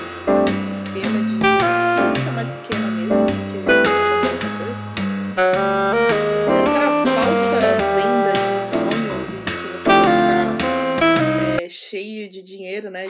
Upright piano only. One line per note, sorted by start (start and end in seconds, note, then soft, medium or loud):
0.27 0.44 G3 medium
0.27 0.44 A3 medium
0.27 0.44 C4 medium
0.27 0.44 D4 medium
1.97 2.13 G3 medium
1.97 2.14 A3 medium
1.97 2.14 C4 medium
1.97 2.14 D4 medium
3.10 3.26 G3 medium
3.10 3.26 A3 medium
3.10 3.26 C4 medium
3.10 3.27 D4 medium
3.66 3.82 G3 medium
3.66 3.82 A3 medium
3.66 3.83 C4 medium
3.66 3.83 E4 medium
6.47 6.63 G3 medium
6.47 6.63 A#3 medium
6.47 6.64 D4 medium
6.47 6.64 E4 medium
6.47 6.64 G4 medium
8.72 8.89 F3 medium
8.72 8.89 A3 medium
8.72 8.89 C4 medium
8.72 8.89 D4 medium
8.72 8.89 E4 medium
9.85 10.56 F3 medium
9.85 10.56 A3 medium
9.85 10.56 C4 medium
9.85 10.56 D4 medium
9.85 10.56 E4 medium